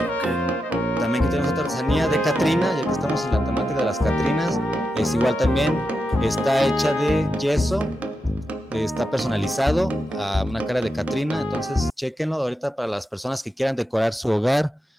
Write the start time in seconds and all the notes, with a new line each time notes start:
Already playing: C5
0.00 A#3, davul high
0.06 A#4 C#5
0.21 F2 A#3 C#4 F4 C5, davul high
0.36 davul high
0.46 A#3 C#4, davul high
0.61 C5 D#5, davul high
0.70 A#1 A#3 C#4 A#4 C#5, davul high
0.95 A#3 C#4, davul high
1.18 F2 A#3 C#4 F4 C5, davul low
1.43 A#3 C#4, davul high
1.56 davul high
1.65 A#3 C#4 A#4, davul high
1.69 G4
1.77 davul high
1.87 F1 G#3 C4 G#4, davul low
1.91 G4 C5
1.96 A#4
2.02 C5, davul high
2.06 G#4
2.13 G#3 C4, davul high
2.25 davul high
2.36 C2 G#3 C4 F4 A#4, davul high
2.49 davul high
2.61 G#3 C4, davul high
2.72 davul high
2.83 F1 G#3 C4 F4 G#4, davul high
2.90 D#4 G4
3.02 F4 G#4
3.08 G#3 C4, davul high
3.31 C2 G#3 C4, davul low
3.35 C4 F4
3.54 G#3 C4, davul high
3.68 davul high
3.77 G#3 C4, davul high
3.90 davul high
3.99 D#2 G3 A#3, davul low
4.04 G4 A#4
4.14 davul high
4.25 G3 A#3, davul high
4.37 davul high
4.47 A#1 G3 A#3, davul high
4.52 G4 A#4
4.61 davul high
4.73 G3 A#3, davul high
4.85 davul high
4.96 D#2 G3 A#3 C#5, davul high
5.01 G#4 A#4 C5
5.13 A#4 C#5
5.20 G3 A#3, davul high
5.43 A#1 G3 A#3, davul low
5.47 G4 C5
5.67 G3 A#3 A#4, davul high
5.73 G4
5.80 davul high
5.90 G3 A#3 A#4, davul high
5.96 G4
6.01 davul high
6.11 G#1 G#3 C4 G#4, davul low
6.17 D#4
6.25 davul high
6.36 G#3 C4, davul high
6.50 davul high
6.59 D#2 G#3 C4, davul high
6.73 davul high
6.84 G#3 C4, davul high
6.97 davul high
7.06 G#1 G#3 C4, davul high, davul low
7.21 davul high
7.31 G#3 C4, davul high
7.46 davul high
7.54 D#2 G#3 C4, davul low
7.69 davul high
7.79 G#3 C4, davul high
7.92 davul high
8.00 G#3 C4, davul high
8.13 davul high
8.23 G#1, davul low
8.37 davul high
8.48 G#3 C4, davul high
8.72 D#2 D#4, davul high
8.95 G#3 C4, davul high
9.18 G#1 F4, davul high
9.42 G#3 C4 G4, davul high
9.55 davul high
9.66 D#2, davul low
9.90 G#3 C4, davul high
10.11 G#3 C4, davul high
10.34 G#1, davul low
10.47 davul high
10.58 G#3 C4, davul high
10.82 D#2, davul high
11.06 G#3 C4, davul high
11.30 G#1 G#4, davul high
11.53 G#3 C4, davul high
11.58 G4
11.65 davul high
11.76 D#2, davul low
11.80 F4